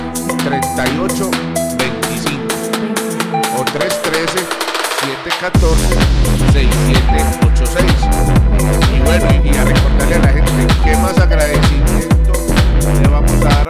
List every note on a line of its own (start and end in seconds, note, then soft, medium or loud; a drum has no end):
0.00 5.04 E2 medium
0.00 5.04 E3 medium
0.00 1.76 B3 medium
0.00 5.08 E4 medium
0.00 5.08 B4 medium
0.00 5.08 E5 medium
0.00 riser medium
0.16 open hi-hat loud
0.16 shaker medium
0.29 cross-stick medium
0.29 closed hi-hat medium
0.29 shaker soft
0.39 snare medium
0.39 closed hi-hat medium
0.39 shaker soft
0.53 0.59 G5 medium
0.62 0.71 G5 medium
0.62 cross-stick medium
0.62 open hi-hat loud
0.62 shaker medium
0.76 shaker soft
0.86 snare medium
0.86 closed hi-hat medium
0.86 shaker soft
1.09 cross-stick medium
1.09 open hi-hat loud
1.09 shaker medium
1.23 open hi-hat medium
1.23 shaker soft
1.33 snare medium
1.33 closed hi-hat medium
1.33 shaker soft
1.56 1.93 E5 medium
1.56 open hi-hat loud
1.56 shaker medium
1.70 closed hi-hat medium
1.70 shaker soft
1.79 5.04 A3 medium
1.79 snare medium
1.79 closed hi-hat medium
1.79 shaker soft
2.03 snare medium
2.03 open hi-hat loud
2.03 shaker medium
2.17 closed hi-hat medium
2.17 shaker soft
2.26 snare medium
2.26 closed hi-hat medium
2.26 shaker soft
2.50 snare medium
2.50 open hi-hat loud
2.50 shaker medium
2.64 shaker soft
2.73 snare medium
2.73 closed hi-hat medium
2.73 shaker soft
2.97 snare medium
2.97 open hi-hat loud
2.97 shaker medium
3.10 shaker soft
3.20 snare medium
3.20 closed hi-hat medium
3.20 shaker soft
3.34 3.40 G5 medium
3.44 snare medium
3.44 open hi-hat loud
3.44 shaker medium
3.57 closed hi-hat soft
3.57 shaker soft
3.67 snare medium
3.67 closed hi-hat medium
3.67 shaker soft
3.81 3.87 D5 medium
3.81 snare medium
3.81 closed hi-hat soft
3.90 3.99 D5 medium
3.90 snare loud
3.90 open hi-hat loud
3.90 shaker medium
4.04 snare medium
4.04 closed hi-hat medium
4.04 shaker soft
4.14 snare medium
4.14 closed hi-hat medium
4.14 shaker soft
4.28 snare medium
4.37 snare loud
4.37 open hi-hat loud
4.37 shaker medium
4.51 snare medium
4.51 shaker soft
4.61 snare loud
4.61 closed hi-hat medium
4.61 shaker soft
4.68 snare medium
4.75 snare medium
4.75 closed hi-hat soft
4.79 snare medium
4.84 snare loud
4.84 open hi-hat loud
4.84 shaker medium
4.91 snare medium
4.98 snare medium
4.98 open hi-hat medium
4.98 shaker soft
5.03 snare loud
5.31 clap medium
5.54 5.66 E1 loud
5.54 13.65 E3 medium
5.54 13.65 B3 medium
5.54 13.65 E4 medium
5.54 13.03 B4 medium
5.54 kick loud
5.54 closed hi-hat medium
5.54 crash loud
5.54 downlifter medium
5.54 shaker soft
5.65 6.00 E1 loud
5.65 13.65 B4 medium
5.78 open hi-hat loud
5.78 shaker medium
5.92 cross-stick medium
5.92 closed hi-hat medium
5.92 shaker soft
6.01 6.36 E1 loud
6.01 kick loud
6.01 clap loud
6.01 closed hi-hat medium
6.01 shaker soft
6.25 cross-stick medium
6.25 open hi-hat loud
6.25 shaker medium
6.39 6.70 E1 loud
6.39 shaker soft
6.48 kick loud
6.48 closed hi-hat medium
6.48 shaker soft
6.66 10.43 E5 medium
6.72 7.07 G1 loud
6.72 cross-stick medium
6.72 clap soft
6.72 open hi-hat loud
6.72 shaker medium
6.86 shaker soft
6.95 kick loud
6.95 clap loud
6.95 closed hi-hat medium
6.95 shaker soft
7.09 7.30 D2 loud
7.09 7.15 G5 medium
7.19 7.27 G5 medium
7.19 open hi-hat loud
7.19 shaker medium
7.32 closed hi-hat medium
7.32 shaker soft
7.42 kick loud
7.42 closed hi-hat medium
7.42 shaker soft
7.65 open hi-hat loud
7.65 shaker medium
7.79 8.00 G1 loud
7.79 cross-stick medium
7.79 clap soft
7.79 closed hi-hat medium
7.79 shaker soft
7.89 kick loud
7.89 clap loud
7.89 closed hi-hat medium
7.89 shaker soft
8.03 8.24 E1 medium
8.03 8.09 G5 medium
8.12 8.21 G5 medium
8.12 open hi-hat loud
8.12 shaker medium
8.26 8.58 E1 loud
8.26 shaker soft
8.36 kick loud
8.36 closed hi-hat medium
8.36 shaker soft
8.59 8.94 G1 loud
8.59 cross-stick medium
8.59 open hi-hat loud
8.59 shaker medium
8.73 open hi-hat medium
8.73 shaker soft
8.82 kick loud
8.82 clap loud
8.82 closed hi-hat medium
8.82 shaker soft
8.96 9.18 D2 loud
9.06 9.43 E5 medium
9.06 open hi-hat loud
9.06 shaker medium
9.20 9.28 E1 loud
9.20 closed hi-hat medium
9.20 shaker soft
9.30 9.41 E1 loud
9.30 kick loud
9.30 closed hi-hat medium
9.30 shaker soft
9.43 9.75 E1 loud
9.53 open hi-hat loud
9.53 shaker medium
9.67 cross-stick medium
9.67 closed hi-hat medium
9.67 shaker soft
9.76 10.11 E1 loud
9.76 kick loud
9.76 clap loud
9.76 closed hi-hat medium
9.76 shaker soft
10.00 cross-stick medium
10.00 open hi-hat loud
10.00 shaker medium
10.14 10.45 E1 loud
10.14 shaker soft
10.23 kick loud
10.23 closed hi-hat medium
10.23 shaker soft
10.41 13.65 D5 medium
10.47 10.82 G1 loud
10.47 cross-stick medium
10.47 clap soft
10.47 open hi-hat loud
10.47 shaker medium
10.61 shaker soft
10.70 kick loud
10.70 clap loud
10.70 closed hi-hat medium
10.70 shaker soft
10.84 11.05 D2 loud
10.84 10.90 G5 medium
10.94 11.02 G5 medium
10.94 open hi-hat loud
10.94 shaker medium
11.07 closed hi-hat medium
11.07 shaker soft
11.17 kick loud
11.17 closed hi-hat medium
11.17 shaker soft
11.31 11.37 D5 medium
11.40 11.49 D5 medium
11.40 open hi-hat loud
11.40 shaker medium
11.54 11.75 G1 medium
11.54 cross-stick medium
11.54 clap soft
11.54 closed hi-hat medium
11.54 shaker soft
11.64 kick loud
11.64 clap loud
11.64 closed hi-hat medium
11.64 shaker soft
11.78 11.99 E1 medium
11.87 open hi-hat loud
11.87 shaker medium
12.01 shaker soft
12.11 kick loud
12.11 closed hi-hat medium
12.11 shaker soft
12.25 closed hi-hat soft
12.34 cross-stick medium
12.34 open hi-hat loud
12.34 shaker medium
12.48 12.80 E1 medium
12.48 open hi-hat medium
12.48 shaker soft
12.57 kick loud
12.57 clap loud
12.57 closed hi-hat medium
12.57 shaker soft
12.81 13.03 G1 medium
12.81 open hi-hat loud
12.81 shaker medium
12.95 closed hi-hat soft
12.95 shaker soft
13.04 13.16 E1 loud
13.04 13.65 E5 medium
13.04 kick loud
13.04 closed hi-hat medium
13.04 shaker soft
13.18 13.50 E1 loud
13.28 open hi-hat loud
13.28 shaker medium
13.42 cross-stick medium
13.42 closed hi-hat medium
13.42 shaker soft
13.51 13.65 E1 loud
13.51 kick loud
13.51 clap loud
13.51 closed hi-hat medium
13.51 shaker soft